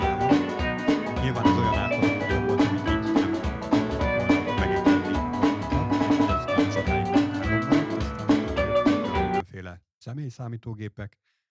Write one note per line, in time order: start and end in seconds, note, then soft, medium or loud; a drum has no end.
0.00 0.14 D#2 loud
0.00 0.56 F#2 medium
0.00 0.29 B2 medium
0.00 0.31 F#3 medium
0.00 0.28 G4 loud
0.00 0.12 B4 medium
0.00 0.12 D#5 medium
0.00 0.12 F#5 medium
0.00 kick loud
0.00 closed hi-hat medium
0.19 0.26 D#2 medium
0.19 0.26 B4 medium
0.19 0.26 D#5 medium
0.19 0.26 F#5 medium
0.19 closed hi-hat medium
0.29 0.48 F#2 medium
0.29 0.57 B2 medium
0.29 0.47 D#3 medium
0.29 0.57 G#3 medium
0.29 0.47 A3 medium
0.29 0.48 B3 medium
0.29 0.57 D4 loud
0.29 0.47 F#4 medium
0.29 0.41 B4 medium
0.29 0.41 D#5 medium
0.29 0.41 F#5 loud
0.29 snare loud
0.29 closed hi-hat medium
0.48 0.59 B3 medium
0.48 0.58 F#4 medium
0.48 0.54 B4 medium
0.48 0.55 D#5 medium
0.48 0.54 F#5 medium
0.48 snare soft
0.48 closed hi-hat medium
0.57 0.77 B1 loud
0.57 0.86 B2 medium
0.57 1.14 B2 medium
0.57 0.87 F#3 medium
0.57 1.13 D#4 loud
0.57 0.70 B4 loud
0.57 0.70 D#5 medium
0.57 0.70 F#5 loud
0.57 kick loud
0.57 closed hi-hat medium
0.77 0.83 B4 medium
0.77 0.83 D#5 medium
0.77 0.83 F#5 medium
0.77 snare soft
0.77 closed hi-hat medium
0.86 0.99 D#2 medium
0.86 1.14 B2 medium
0.86 1.04 D#3 medium
0.86 1.14 G#3 loud
0.86 1.05 A3 medium
0.86 1.05 B3 medium
0.86 1.05 F#4 medium
0.86 0.98 B4 medium
0.86 0.98 D#5 medium
0.86 0.98 F#5 medium
0.86 snare loud
0.86 closed hi-hat medium
1.05 1.12 A1 medium
1.05 1.16 B3 soft
1.05 1.16 F#4 medium
1.05 1.11 B4 medium
1.05 1.11 D#5 medium
1.05 1.12 G#5 loud
1.05 closed hi-hat medium
1.16 1.28 D#2 loud
1.16 1.71 F#2 medium
1.16 1.43 B2 medium
1.16 1.44 F#3 medium
1.16 1.27 B4 medium
1.16 1.27 D#5 medium
1.16 1.27 F#5 loud
1.16 kick loud
1.16 closed hi-hat medium
1.33 1.40 D#2 medium
1.33 1.40 B4 medium
1.33 1.41 D#5 medium
1.33 1.41 G#5 loud
1.33 closed hi-hat medium
1.43 1.63 F#2 loud
1.43 1.71 B2 medium
1.43 1.62 D#3 medium
1.43 1.71 G#3 medium
1.43 1.63 A3 loud
1.43 1.63 B3 medium
1.43 1.61 F#4 medium
1.43 1.55 B4 medium
1.43 1.55 D#5 medium
1.43 1.55 A5 loud
1.43 1.71 B5 medium
1.43 snare loud
1.43 closed hi-hat medium
1.62 1.73 B3 soft
1.62 1.72 F#4 medium
1.62 1.69 B4 medium
1.62 1.69 D#5 medium
1.62 1.69 F#5 loud
1.62 kick medium
1.62 snare soft
1.62 closed hi-hat medium
1.72 1.92 E1 loud
1.72 2.27 E2 medium
1.72 2.00 E2 medium
1.72 2.01 B2 medium
1.72 1.84 B4 loud
1.72 1.90 E5 medium
1.72 1.84 E5 medium
1.72 1.84 G#5 loud
1.72 kick loud
1.72 closed hi-hat medium
1.91 1.98 B4 medium
1.91 2.19 D5 medium
1.91 1.98 E5 medium
1.91 1.98 G#5 medium
1.91 snare soft
1.91 closed hi-hat medium
2.00 2.13 G#1 medium
2.00 2.28 E2 medium
2.00 2.28 C#3 medium
2.00 2.18 E3 medium
2.00 2.19 G#3 medium
2.00 2.19 B3 medium
2.00 2.18 E4 medium
2.00 2.12 B4 medium
2.00 2.13 E5 medium
2.00 2.13 G#5 medium
2.00 snare loud
2.00 closed hi-hat medium
2.19 2.26 C#2 loud
2.19 2.30 B3 medium
2.19 2.29 E4 medium
2.19 2.26 B4 medium
2.19 2.30 B4 medium
2.19 2.26 E5 medium
2.19 2.26 G#5 medium
2.19 snare soft
2.19 closed hi-hat medium
2.29 2.42 G#1 loud
2.29 2.57 E2 medium
2.29 2.57 F#2 loud
2.29 2.58 B2 medium
2.29 2.57 G4 medium
2.29 2.41 B4 medium
2.29 2.41 E5 medium
2.29 2.41 G#5 medium
2.29 kick loud
2.29 snare soft
2.29 closed hi-hat medium
2.48 2.55 G#1 medium
2.48 2.54 B4 medium
2.48 2.54 E5 medium
2.48 2.54 G#5 medium
2.48 closed hi-hat medium
2.58 2.77 B1 loud
2.58 2.85 E2 medium
2.58 2.85 G#2 medium
2.58 2.85 C#3 medium
2.58 2.85 D4 medium
2.58 2.69 B4 medium
2.58 2.69 E5 medium
2.58 2.69 G#5 loud
2.58 snare loud
2.58 closed hi-hat medium
2.76 2.82 B4 medium
2.76 2.82 E5 medium
2.76 2.82 F#5 loud
2.76 closed hi-hat medium
2.86 3.06 A1 loud
2.86 3.41 A2 medium
2.86 3.14 A2 medium
2.86 3.15 E3 medium
2.86 3.41 E4 loud
2.86 2.98 C#5 loud
2.86 2.98 E5 loud
2.86 2.98 A5 loud
2.86 kick loud
2.86 closed hi-hat medium
3.05 3.11 C#5 medium
3.05 3.11 E5 medium
3.05 3.11 A5 medium
3.05 snare soft
3.05 closed hi-hat medium
3.14 3.27 C#2 medium
3.14 3.42 A2 medium
3.14 3.32 E3 medium
3.14 3.42 F#3 medium
3.14 3.33 A3 medium
3.14 3.33 C#4 medium
3.14 3.32 E4 medium
3.14 3.26 C#5 medium
3.14 3.26 E5 medium
3.14 3.26 G#5 medium
3.14 snare loud
3.14 closed hi-hat medium
3.33 3.39 F#1 medium
3.33 3.44 C#4 medium
3.33 3.43 E4 medium
3.33 3.39 C#5 medium
3.33 3.39 E5 medium
3.33 3.39 A5 medium
3.33 snare soft
3.33 closed hi-hat medium
3.42 3.56 C#2 loud
3.42 3.99 E2 loud
3.42 3.70 A2 medium
3.42 3.71 E3 medium
3.42 3.54 C#5 medium
3.42 3.54 E5 medium
3.42 3.54 F#5 loud
3.42 kick loud
3.42 closed hi-hat medium
3.61 3.68 C#2 medium
3.61 3.68 C#5 medium
3.61 3.68 E5 medium
3.61 3.68 A5 loud
3.61 closed hi-hat medium
3.71 3.90 A#1 medium
3.71 3.98 A2 medium
3.71 3.89 E3 medium
3.71 3.98 F#3 medium
3.71 3.90 A3 loud
3.71 3.90 C#4 medium
3.71 3.88 E4 medium
3.71 3.83 C#5 loud
3.71 3.83 E5 loud
3.71 3.83 A5 loud
3.71 snare loud
3.71 closed hi-hat medium
3.89 4.00 C#4 medium
3.89 4.00 E4 medium
3.89 3.96 C#5 loud
3.89 3.96 E5 loud
3.89 3.96 A5 loud
3.89 kick medium
3.89 snare soft
3.89 closed hi-hat medium
3.99 4.20 B1 loud
3.99 4.28 B2 medium
3.99 4.56 B2 medium
3.99 4.29 F#3 medium
3.99 4.16 D5 loud
3.99 4.11 D#5 loud
3.99 4.11 F#5 loud
3.99 4.11 B5 loud
3.99 kick loud
3.99 closed hi-hat medium
4.18 4.46 D5 medium
4.18 4.25 D#5 medium
4.18 4.25 F#5 medium
4.18 4.25 G#5 medium
4.18 closed hi-hat medium
4.28 4.40 D#2 medium
4.28 4.55 B2 medium
4.28 4.46 D#3 medium
4.28 4.56 G#3 loud
4.28 4.47 A3 medium
4.28 4.47 B3 medium
4.28 4.46 F#4 medium
4.28 4.40 D#5 medium
4.28 4.40 F#5 medium
4.28 4.40 B5 medium
4.28 snare loud
4.28 closed hi-hat medium
4.46 4.53 A1 medium
4.46 4.58 B3 soft
4.46 4.57 F#4 medium
4.46 4.57 B4 medium
4.46 4.53 D#5 medium
4.46 4.53 F#5 medium
4.46 4.53 B5 medium
4.46 snare soft
4.46 closed hi-hat medium
4.57 4.70 D#2 loud
4.57 5.13 F#2 loud
4.57 4.85 B2 medium
4.57 4.86 F#3 medium
4.57 4.85 G4 loud
4.57 4.68 D#5 medium
4.57 4.68 F#5 medium
4.57 4.68 B5 medium
4.57 kick loud
4.57 snare soft
4.57 closed hi-hat medium
4.75 4.82 D#2 medium
4.75 4.82 D#5 medium
4.75 4.82 F#5 medium
4.75 4.82 B5 medium
4.75 closed hi-hat medium
4.84 5.04 F#2 loud
4.84 5.13 B2 medium
4.84 5.03 D#3 medium
4.84 5.13 G#3 loud
4.84 5.03 A3 medium
4.84 5.03 B3 medium
4.84 5.14 D4 medium
4.84 5.02 F#4 medium
4.84 4.97 D#5 medium
4.84 4.97 F#5 medium
4.84 4.97 B5 loud
4.84 snare loud
4.84 closed hi-hat medium
5.04 5.15 B3 soft
5.04 5.14 F#4 medium
5.04 5.11 D#5 medium
5.04 5.10 F#5 medium
5.04 5.11 A5 loud
5.04 closed hi-hat medium
5.13 5.33 E1 loud
5.13 5.69 E2 loud
5.13 5.41 E2 medium
5.13 5.43 B2 loud
5.13 5.26 E5 loud
5.13 5.25 G#5 loud
5.13 5.25 B5 loud
5.13 kick loud
5.13 closed hi-hat medium
5.33 5.39 E5 medium
5.33 5.39 G#5 medium
5.33 5.39 B5 loud
5.33 snare soft
5.33 closed hi-hat medium
5.41 5.55 G#1 medium
5.41 5.69 E2 medium
5.41 5.70 C#3 medium
5.41 5.60 E3 medium
5.41 5.60 G#3 medium
5.41 5.60 B3 medium
5.41 5.58 E4 medium
5.41 5.54 E5 medium
5.41 5.54 G#5 medium
5.41 5.54 B5 loud
5.41 snare loud
5.41 closed hi-hat medium
5.59 5.68 C#2 loud
5.59 5.71 B3 soft
5.59 5.70 E4 medium
5.59 5.68 E5 medium
5.59 5.68 G#5 medium
5.59 5.68 B5 loud
5.59 closed hi-hat medium
5.70 5.84 G#1 loud
5.70 5.98 E2 medium
5.70 6.26 B2 loud
5.70 6.00 B2 medium
5.70 5.83 E5 medium
5.70 5.83 G#5 medium
5.70 5.83 B5 loud
5.70 kick loud
5.70 snare medium
5.89 5.96 G#1 medium
5.89 5.96 E5 medium
5.89 5.96 G#5 medium
5.89 5.96 B5 loud
5.89 snare medium
5.99 6.18 B1 medium
5.99 6.26 E2 medium
5.99 6.27 C#3 medium
5.99 6.17 E3 medium
5.99 6.18 G#3 medium
5.99 6.18 B3 medium
5.99 6.16 E4 medium
5.99 6.11 E5 loud
5.99 6.11 G#5 medium
5.99 6.11 B5 loud
5.99 snare medium
6.10 snare loud
6.17 6.29 B3 medium
6.17 6.28 E4 medium
6.17 6.25 E5 loud
6.17 6.25 G#5 loud
6.17 6.25 B5 loud
6.17 snare medium
6.28 6.48 E1 loud
6.28 6.83 E2 medium
6.28 6.55 E2 medium
6.28 6.57 B2 medium
6.28 6.46 E5 medium
6.28 kick loud
6.28 closed hi-hat medium
6.48 6.75 D5 medium
6.48 snare soft
6.48 closed hi-hat medium
6.56 6.69 G#1 medium
6.56 6.83 E2 medium
6.56 6.84 C#3 medium
6.56 6.75 E3 medium
6.56 6.75 G#3 medium
6.56 6.75 B3 medium
6.56 6.74 E4 medium
6.56 snare loud
6.56 closed hi-hat medium
6.74 6.81 C#2 medium
6.74 6.86 B3 soft
6.74 6.85 E4 medium
6.74 6.86 B4 medium
6.74 snare soft
6.74 closed hi-hat medium
6.85 6.98 G#1 medium
6.85 7.13 E2 medium
6.85 7.13 F#2 medium
6.85 7.14 B2 medium
6.85 7.14 G4 medium
6.85 kick loud
6.85 closed hi-hat medium
7.04 7.10 G#1 medium
7.04 closed hi-hat medium
7.13 7.33 B1 medium
7.13 7.41 E2 medium
7.13 7.41 G#2 medium
7.13 7.41 C#3 medium
7.13 7.41 D4 medium
7.13 snare loud
7.13 closed hi-hat medium
7.34 snare soft
7.34 closed hi-hat medium
7.42 7.62 A1 loud
7.42 7.98 A2 medium
7.42 7.71 A2 medium
7.42 7.71 E3 medium
7.42 7.98 E4 loud
7.42 kick loud
7.42 closed hi-hat medium
7.62 closed hi-hat medium
7.70 7.83 C#2 medium
7.70 7.98 A2 medium
7.70 7.88 E3 medium
7.70 7.98 F#3 medium
7.70 7.89 A3 medium
7.70 7.90 C#4 medium
7.70 7.88 E4 medium
7.70 snare loud
7.70 closed hi-hat medium
7.89 7.96 F#1 medium
7.89 8.00 C#4 soft
7.89 7.99 E4 medium
7.89 closed hi-hat medium
8.00 8.12 C#2 loud
8.00 8.55 E2 loud
8.00 8.27 A2 medium
8.00 8.29 E3 loud
8.00 kick loud
8.00 closed hi-hat medium
8.18 8.25 C#2 medium
8.18 closed hi-hat medium
8.28 8.46 A1 medium
8.28 8.55 A2 medium
8.28 8.46 E3 medium
8.28 8.56 F#3 medium
8.28 8.46 A3 medium
8.28 8.47 C#4 medium
8.28 8.45 E4 medium
8.28 snare loud
8.28 closed hi-hat medium
8.46 8.57 C#4 medium
8.46 8.56 E4 medium
8.46 kick medium
8.46 closed hi-hat medium
8.57 8.76 B1 loud
8.57 9.12 B2 medium
8.57 8.84 B2 medium
8.57 8.86 F#3 medium
8.57 8.74 D5 loud
8.57 kick loud
8.57 closed hi-hat medium
8.75 9.03 D5 medium
8.75 closed hi-hat medium
8.85 8.97 D#2 medium
8.85 9.12 B2 medium
8.85 9.03 D#3 medium
8.85 9.13 G#3 loud
8.85 9.03 A3 medium
8.85 9.04 B3 medium
8.85 9.03 F#4 medium
8.85 snare loud
8.85 closed hi-hat medium
9.03 9.10 A1 medium
9.03 9.15 B3 soft
9.03 9.14 F#4 medium
9.03 9.14 B4 loud
9.03 snare soft
9.03 closed hi-hat medium
9.14 9.27 D#2 loud
9.14 9.40 F#2 loud
9.14 9.40 B2 medium
9.14 9.40 F#3 loud
9.14 9.40 G4 medium
9.14 kick loud
9.14 closed hi-hat medium
9.33 9.39 D#2 medium
9.33 closed hi-hat medium